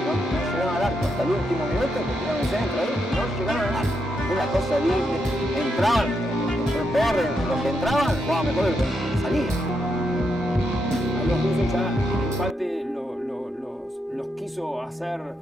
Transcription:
Already playing: G3 E4 G4 C5 E5 C6
0.00 C3
0.14 mid tom
0.31 F1 F2 F4 A4 F5, kick, floor tom
0.68 A3
0.84 floor tom
1.01 C2 F4, kick, snare, mid tom, tambourine
1.37 C4, floor tom
1.72 F1 A3, kick
2.07 C4, floor tom
2.43 D1 F4, kick, snare, tambourine
2.60 floor tom
2.78 A3
2.96 mid tom
3.12 C1 C2 G4 C5 E5, kick, floor tom
3.48 C3 E4
3.65 floor tom
3.83 G1 E4, kick, snare, mid tom, tambourine
4.18 G3 D4, floor tom
4.36 C4
4.54 C1 C3, kick
4.88 G3 C4, floor tom
5.25 C1 E4, kick, snare, tambourine
5.43 floor tom
5.60 C3 E4
5.78 mid tom
5.94 A#1 A#2 F3 D4 A#4 D5 A#5, kick, floor tom
6.31 D4
6.48 F4, floor tom
6.66 F1 E4 A#4, kick, snare, mid tom, tambourine
7.01 D4 F4, floor tom
7.36 F1 F2 C4 A4 C5 A5, kick, snare
7.43 A#3
7.51 C4
7.55 snare
7.73 C4
7.90 high tom
8.08 F1 F4, kick, mid tom, tambourine
8.27 E1
8.44 D1 A3, floor tom
8.61 C1, floor tom
8.78 C1 C2 G3 C4 E4 C5, kick, floor tom, crash
9.14 floor tom, mid tom
9.31 floor tom
9.49 F1 F2, kick, tambourine
10.20 floor tom
10.55 C1 C2, kick, floor tom, mid tom
10.73 floor tom
10.91 snare, tambourine
11.26 D#1 D#2, kick, floor tom
11.61 A#1 A#2, kick, floor tom
11.97 C1 C2, floor tom, mid tom
12.14 floor tom
12.32 tambourine

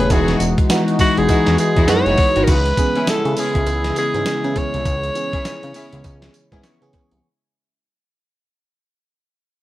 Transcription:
Already playing: E3 A3 B3 C#4 G#4 B4
0.00 A3 B3 C#4 G#4
0.10 E1 E3 G#3 B3 D#4 E4 F#4 G#4, kick, closed hi-hat, tambourine, cowbell
0.28 snare, closed hi-hat
0.40 E1, closed hi-hat, tambourine
0.58 kick, closed hi-hat
0.69 E3 G#3 B3 D#4 F#4, snare, closed hi-hat, tambourine, cowbell
0.88 closed hi-hat
0.99 E1 G#3 D#4 E4 F#4, kick, open hi-hat, tambourine
1.17 E1 G#4, closed hi-hat
1.28 E3 G#3 B3 D#4 E4 F#4, kick, closed hi-hat, tambourine, cowbell
1.47 E2, snare, closed hi-hat
1.58 G#4, closed hi-hat, tambourine
1.76 E2 G#3 D#4 E4 F#4, kick, closed hi-hat
1.88 F#2 E3 G#3 B3 D#4 F#4 C#5, snare, closed hi-hat, tambourine, cowbell
2.06 F#1 G#3 D#4 E4 F#4, closed hi-hat
2.18 kick, open hi-hat
2.36 G#1 G#3 D#4 E4 F#4, closed hi-hat
2.44 C#2 C#3 G#3 B3 E4 A#4, kick, closed hi-hat, crash, tambourine, cowbell
2.50 B4
2.66 closed hi-hat
2.77 E3 B3 C#4 G#4, kick, closed hi-hat, tambourine
2.95 C#3 B3 C#4 E4 G#4, closed hi-hat
3.07 C#3 A4, snare, closed hi-hat, tambourine, cowbell
3.25 C#3, closed hi-hat
3.37 B3 C#4 E4 G#4, open hi-hat, tambourine
3.55 C#2, kick, closed hi-hat
3.66 C#2, closed hi-hat, tambourine, cowbell
3.84 snare, closed hi-hat
3.96 B3 C#4 E4 G#4, closed hi-hat, tambourine
4.14 G#2 E3 B3 C#4 G#4, closed hi-hat
4.26 snare, closed hi-hat, tambourine, cowbell
4.44 C#3 E3 B3 C#4 G#4, closed hi-hat
4.55 E3 B3 C#4 G#4 C#5, kick, closed hi-hat, cowbell
4.74 C2, closed hi-hat
4.85 C#2 C#4, kick, closed hi-hat, tambourine, cowbell
5.03 closed hi-hat
5.15 E3 B3 C#4 G#4, closed hi-hat, tambourine
5.33 C#3 B3 C#4 E4 G#4, kick, closed hi-hat
5.45 C#3, snare, closed hi-hat, tambourine, cowbell
5.63 C#3, closed hi-hat
5.74 B3 C#4 E4 G#4, open hi-hat, tambourine
5.93 C#2, closed hi-hat
6.04 C#2, kick, closed hi-hat, tambourine, cowbell
6.22 snare, closed hi-hat
6.34 closed hi-hat, tambourine
6.52 G#2 E3 B3 C#4 E4 G#4, kick, closed hi-hat
6.63 C#6, snare, closed hi-hat, tambourine, cowbell
6.82 C#3 E3 B3 C#4 G#4, closed hi-hat
6.93 E3 B3 C#4 G#4, kick, closed hi-hat, cowbell
7.11 C2, closed hi-hat

